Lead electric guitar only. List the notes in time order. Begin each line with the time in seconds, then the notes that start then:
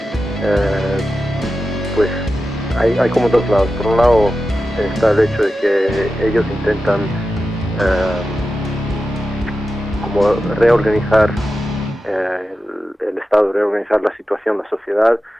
Already playing: E5
0.13 B4
0.36 E5
0.57 E5
0.79 B4
1.00 E5
1.42 C#5
2.71 E5
2.95 B4
3.16 E5
3.38 E5
3.60 B4
3.83 E5
4.05 E5
4.26 B4
4.50 E5
4.96 C#5